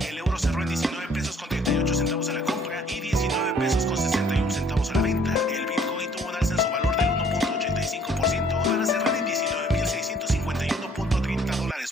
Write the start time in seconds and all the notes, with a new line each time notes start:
0.01 closed hi-hat
0.26 muted fretless electric bass stroke, kick
0.42 E2, kick, closed hi-hat
0.67 closed hi-hat
0.82 muted fretless electric bass stroke, cross-stick, closed hi-hat
1.10 D2
1.24 closed hi-hat
1.51 B1, cross-stick
1.65 C2 E3 B3 D4, closed hi-hat
2.06 closed hi-hat
2.30 closed hi-hat
2.48 cross-stick, closed hi-hat
2.89 muted fretless electric bass stroke, closed hi-hat
3.13 C2 F#4 B4, kick, closed hi-hat
3.29 E4 A4, closed hi-hat
3.55 C3 D4 G4
3.71 C2 C4 F#4, kick, closed hi-hat
3.97 E2 B3 E4
4.12 G2, cross-stick, closed hi-hat
4.36 kick
4.54 F#1, closed hi-hat
4.77 kick, closed hi-hat
4.94 F1 G3 A3 E4, kick, closed hi-hat
5.35 C5, cross-stick, closed hi-hat
5.78 cross-stick, closed hi-hat
6.17 muted fretless electric bass stroke, closed hi-hat
6.42 A1, kick
6.58 E5, closed hi-hat
6.84 muted fretless electric bass stroke, kick
6.99 G1 F5, kick, closed hi-hat
7.25 closed hi-hat
7.40 muted fretless electric bass stroke, cross-stick, closed hi-hat
7.68 G1
7.82 closed hi-hat
8.07 G1, cross-stick, closed hi-hat
8.23 F1 E5, closed hi-hat
8.64 G3 A3 E4, cross-stick, closed hi-hat
8.88 D5, closed hi-hat
9.06 E5, cross-stick, closed hi-hat
9.46 muted fretless electric bass stroke, closed hi-hat
9.71 A1, kick, closed hi-hat
9.87 closed hi-hat
10.15 muted fretless electric bass stroke
10.29 F1, kick, closed hi-hat
10.54 cross-stick
10.69 cross-stick, closed hi-hat
10.97 A1
11.11 C2, kick, closed hi-hat
11.37 cross-stick
11.52 closed hi-hat